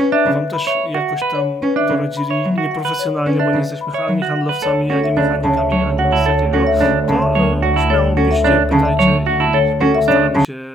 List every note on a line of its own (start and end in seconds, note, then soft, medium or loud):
0.00 0.17 B4 medium
0.12 0.30 D4 medium
0.12 0.30 E5 medium
0.26 0.36 C#3 medium
0.53 0.71 B5 medium
0.66 0.85 C#5 medium
0.66 0.85 E5 medium
0.95 1.12 F#4 medium
1.08 1.26 F#5 medium
1.22 1.39 B4 medium
1.22 1.39 B5 medium
1.35 1.53 C#5 medium
1.62 1.73 C#4 medium
1.62 1.80 B4 medium
1.76 1.94 D4 medium
1.76 1.94 E5 medium
1.90 2.00 C#3 soft
2.17 2.35 B5 medium
2.30 2.48 C#5 soft
2.30 2.48 E5 medium
2.44 2.55 F#3 medium
2.58 2.76 F#4 medium
2.71 2.89 F#5 medium
2.85 3.03 B4 medium
2.85 3.03 B5 soft
2.99 3.17 C#5 medium
3.26 3.36 C#4 soft
3.26 3.44 B4 soft
3.39 3.57 D4 medium
3.39 3.57 E5 medium
3.54 3.64 C#3 soft
3.81 3.99 B5 medium
3.94 4.12 C#5 soft
3.94 4.12 E5 medium
4.08 4.18 F#3 medium
4.22 4.39 F#4 medium
4.36 4.53 F#5 medium
4.49 4.67 B4 medium
4.49 4.67 B5 soft
4.62 10.45 D2 medium
4.62 4.80 A4 medium
4.62 4.80 C#5 medium
4.62 4.83 C#5 soft
4.90 5.00 C#4 medium
4.90 5.08 F#4 medium
4.90 5.08 A4 medium
4.90 5.12 C#5 soft
5.04 5.21 E5 medium
5.17 5.27 C#3 medium
5.17 5.35 D4 medium
5.17 5.35 C#5 medium
5.17 5.40 C#5 medium
5.44 5.54 C#3 medium
5.44 5.62 A5 medium
5.49 5.68 C#5 medium
5.57 5.75 E5 medium
5.71 5.81 F#3 medium
5.71 5.89 C#5 medium
5.77 5.97 C#5 medium
5.98 6.17 F#4 medium
5.98 6.16 F#5 medium
6.05 6.25 C#5 medium
6.11 6.30 E4 medium
6.11 6.30 A5 medium
6.26 6.44 A4 medium
6.26 6.44 C#5 medium
6.34 6.54 C#5 medium
6.53 6.64 C#4 medium
6.53 6.71 F#4 medium
6.53 6.71 A4 medium
6.62 6.82 C#5 medium
6.67 6.85 E5 medium
6.80 6.91 C#3 medium
6.80 6.98 D4 medium
6.80 6.98 C#5 medium
6.91 7.11 C#5 medium
7.08 7.18 C#3 medium
7.08 7.26 A5 medium
7.19 7.39 C#5 soft
7.19 7.40 E5 medium
7.35 7.46 F#3 medium
7.35 7.53 C#5 medium
7.48 7.68 C#5 soft
7.62 7.80 F#4 medium
7.62 7.80 F#5 medium
7.76 7.94 E4 medium
7.76 7.94 A5 medium
7.90 8.08 A4 medium
7.90 8.08 C#5 medium
8.17 8.27 C#4 medium
8.17 8.35 F#4 medium
8.17 8.35 A4 medium
8.31 8.49 E5 medium
8.44 8.55 C#3 medium
8.44 8.62 D4 medium
8.44 8.62 C#5 medium
8.72 8.82 C#3 medium
8.72 8.90 A5 medium
8.85 9.03 E5 medium
8.99 9.09 F#3 medium
8.99 9.17 C#5 medium
9.26 9.44 F#4 medium
9.26 9.44 F#5 medium
9.40 9.58 E4 medium
9.40 9.58 A5 medium
9.53 9.71 A4 medium
9.53 9.71 C#5 medium
9.81 9.91 C#4 medium
9.81 9.99 F#4 medium
9.81 9.99 A4 medium
9.95 10.12 E5 medium
10.08 10.18 C#3 medium
10.08 10.26 D4 medium
10.08 10.26 C#5 medium
10.35 10.45 C#3 medium
10.35 10.45 A5 medium